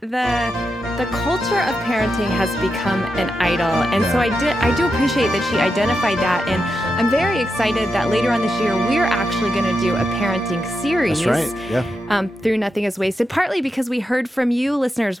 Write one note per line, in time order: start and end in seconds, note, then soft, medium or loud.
0.21 1.93 A#3 medium
0.21 1.93 D4 medium
0.21 1.94 F4 medium
0.21 0.33 F4 medium
0.21 0.52 D5 medium
0.25 0.33 A#1 medium
0.25 0.51 A#2 medium
0.25 0.34 A#2 medium
0.25 0.33 A#3 medium
0.25 0.52 D6 loud
0.54 0.62 A#1 medium
0.54 0.80 A#2 medium
0.54 0.62 A#2 medium
0.54 0.62 A#3 medium
0.54 0.62 F4 medium
0.54 0.82 C5 medium
0.54 0.63 C6 loud
0.83 0.91 A#1 medium
0.83 1.09 A#2 medium
0.83 0.91 A#2 medium
0.83 0.91 A#3 medium
0.83 0.92 F4 medium
0.83 0.97 A#4 medium
0.83 0.97 A#5 medium
0.97 1.11 A4 medium
0.97 1.12 A5 medium
1.12 1.20 A#1 medium
1.12 1.38 A#2 medium
1.12 1.21 A#2 medium
1.12 1.21 A#3 medium
1.12 1.21 F4 medium
1.12 1.40 A#4 medium
1.12 1.41 A#5 loud
1.41 1.49 A#1 medium
1.41 1.67 A#2 medium
1.41 1.50 A#2 medium
1.41 1.49 A#3 medium
1.41 1.50 F4 medium
1.41 1.69 C5 medium
1.41 1.70 C6 loud
1.69 1.78 A#1 medium
1.69 1.96 A#2 medium
1.69 1.78 A#2 medium
1.69 1.78 A#3 medium
1.69 1.79 F4 medium
1.69 1.83 A#4 medium
1.69 1.84 A#5 loud
1.84 1.98 A4 medium
1.84 1.99 A5 medium
1.95 2.06 A#1 medium
1.95 3.66 A#3 medium
1.95 3.67 D#4 medium
1.95 3.68 G4 medium
1.99 2.25 A#2 medium
1.99 2.07 A#2 medium
1.99 2.07 A#3 medium
1.99 2.08 D#4 medium
1.99 2.29 G4 medium
1.99 2.27 G5 loud
2.27 2.36 A#1 medium
2.27 2.54 A#2 medium
2.27 2.36 A#2 medium
2.27 2.36 A#3 medium
2.27 2.36 D#4 medium
2.27 2.58 C5 medium
2.27 2.56 C6 loud
2.56 2.65 A#1 medium
2.56 2.65 A#2 medium
2.56 2.83 A#2 medium
2.56 2.65 A#3 medium
2.56 2.65 D#4 medium
2.56 2.70 A#4 medium
2.56 2.71 A#5 medium
2.70 2.86 A4 medium
2.70 2.85 A5 loud
2.85 2.94 A#1 medium
2.85 2.94 A#2 medium
2.85 3.12 A#2 medium
2.85 2.94 A#3 medium
2.85 2.94 D#4 medium
2.85 3.16 G4 loud
2.85 2.93 G5 loud
3.14 3.22 A#1 medium
3.14 3.23 A#2 medium
3.14 3.41 A#2 medium
3.14 3.23 A#3 medium
3.14 3.22 D#4 medium
3.14 3.45 F4 medium
3.14 3.23 F5 loud
3.43 3.51 A#1 medium
3.43 3.52 A#2 medium
3.43 3.70 A#2 medium
3.43 3.52 A#3 medium
3.43 3.51 D#4 medium
3.43 3.59 G4 loud
3.43 3.58 G5 loud
3.58 3.72 A4 medium
3.58 3.64 A5 loud
3.68 3.80 A#1 medium
3.68 4.56 A#3 medium
3.68 4.57 D4 medium
3.68 4.58 F4 medium
3.68 3.80 F4 medium
3.73 3.81 A#2 medium
3.73 3.99 A#2 medium
3.73 3.81 A#3 medium
3.73 4.03 D5 loud
3.73 3.82 D6 loud
4.02 4.10 A#1 medium
4.02 4.10 A#2 medium
4.02 4.29 A#2 medium
4.02 4.10 A#3 medium
4.02 4.10 F4 medium
4.02 4.33 C5 loud
4.02 4.10 C6 loud
4.31 4.39 A#1 medium
4.31 4.39 A#2 medium
4.31 4.58 A#2 medium
4.31 4.39 A#3 medium
4.31 4.39 F4 medium
4.31 4.48 A#4 loud
4.31 4.46 A#5 loud
4.47 4.63 A4 loud
4.47 4.61 A5 loud
4.57 4.69 D#2 medium
4.57 5.48 A#3 medium
4.57 5.49 D#4 medium
4.57 5.50 G4 medium
4.57 4.69 G4 medium
4.61 4.69 D#2 loud
4.61 4.89 D#2 medium
4.61 4.69 A#3 medium
4.61 4.94 A#4 loud
4.61 4.92 A#5 loud
4.91 4.99 D#2 medium
4.91 5.00 D#2 medium
4.91 5.19 D#2 medium
4.91 5.00 A#3 medium
4.91 5.00 G4 medium
4.91 5.24 C5 loud
4.91 5.21 C6 loud
5.21 5.29 D#2 medium
5.21 5.30 D#2 medium
5.21 5.50 D#2 medium
5.21 5.30 A#3 medium
5.21 5.30 G4 medium
5.21 5.38 D5 loud
5.21 5.37 D6 loud
5.38 5.53 C5 loud
5.38 5.53 C6 loud
5.49 5.60 F1 medium
5.49 5.61 F2 medium
5.49 6.45 A#3 medium
5.49 5.61 A#3 medium
5.49 6.46 D4 medium
5.49 6.47 F4 medium
5.49 5.84 A#5 loud
5.53 5.82 F2 medium
5.53 5.62 D4 medium
5.53 5.68 A#4 loud
5.84 5.93 F1 medium
5.84 5.93 F2 medium
5.84 6.14 F2 medium
5.84 5.93 A#3 medium
5.84 5.94 D4 medium
5.84 6.16 D5 loud
5.84 6.17 D6 loud
6.16 6.24 F1 medium
6.16 6.25 F2 medium
6.16 6.47 F2 medium
6.16 6.25 A#3 medium
6.16 6.25 D4 medium
6.16 6.35 C5 loud
6.16 6.33 C6 loud
6.33 6.52 A#4 medium
6.33 6.40 A#5 loud
6.45 7.48 C4 medium
6.45 7.49 D#4 medium
6.45 7.50 F4 medium
6.49 6.57 F1 medium
6.49 6.80 F2 medium
6.49 6.58 F2 medium
6.49 6.58 C4 medium
6.49 6.59 D#4 medium
6.49 7.53 A4 medium
6.49 7.51 A5 loud
6.83 6.91 F1 medium
6.83 6.92 F2 medium
6.83 7.15 F2 medium
6.83 6.92 C4 medium
6.83 6.92 D#4 medium
7.18 7.26 F1 medium
7.18 7.50 F2 medium
7.18 7.26 F2 medium
7.18 7.26 C4 medium
7.18 7.27 D#4 medium
7.53 11.95 A#1 medium
7.53 11.95 A#2 medium
7.53 11.95 A#3 medium
7.53 11.95 F4 medium
7.53 11.95 D5 medium
7.53 11.94 D6 loud
7.61 12.02 A#3 medium
7.68 12.09 D4 medium
7.75 12.16 F4 medium
7.82 12.23 D5 medium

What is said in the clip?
the, the the culture of parenting has become an idol. And Yeah. so I did I do appreciate that she identified that and I'm very excited that later on this year we're actually going to do a parenting series That's right. Yeah. um, through Nothing is Wasted, partly because we heard from you listeners.